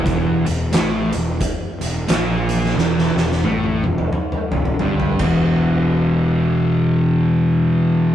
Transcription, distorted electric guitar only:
X:1
M:4/4
L:1/8
Q:"Swing" 1/4=88
K:Em
V:1 name="Distorted electric guitar" clef=bass
[E,,E,] E,, [A,,A,] E,, z E,, [^A,,^A,]2 | [E,,E,] E,, [A,,A,] E,, z E,, [G,,G,] [E,,B,,E,]- | [E,,B,,E,]8 |]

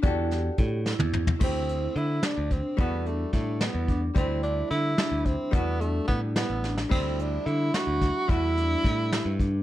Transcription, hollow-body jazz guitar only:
X:1
M:5/8
L:1/8
Q:1/4=109
K:Em
V:1 name="Hollow-body jazz guitar"
[DFGA]4- [DFGA] | [A,CEG]4- [A,CEG] | [G,A,DF]4- [G,A,DF] | [G,A,CE]4- [G,A,CE] |
[G,A,DF]4- [G,A,DF] | [G,A,CE]4- [G,A,CE] | [G,A,DF]4- [G,A,DF] |]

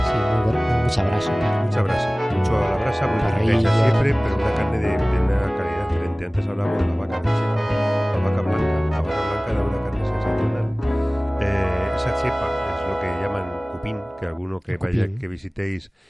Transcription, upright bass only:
X:1
M:4/4
L:1/8
Q:"Swing" 1/4=133
K:C#m
V:1 name="Upright bass" clef=bass
C,,2 D,,2 E,,2 G,,2 | B,,2 (3F,, =D,, B,,, E,,2 =F,,2 | A,,,2 C,,2 D,,2 B,,,2 | C,,2 E,,2 G,,2 E,,2 |
A,,2 G,,2 F,,2 D,,2 | C,,2 B,,,2 G,,,2 A,,,2 | C,,8- | C,,8 |]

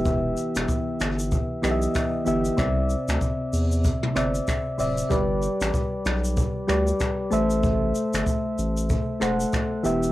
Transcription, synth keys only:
X:1
M:4/4
L:1/8
Q:"Swing 16ths" 1/4=95
K:Ador
V:1 name="Synth keys"
[E,B,Ge]2 z3 [E,B,G^de]2 [E,B,Ge] | [C,Cde]3 z2 [C,Cde]2 [C,Cde] | [G,GBd]3 z2 [G,GBd]2 [A,Ace]- | [A,Ace]2 z3 [A,Acf]2 [E,B,Ge] |]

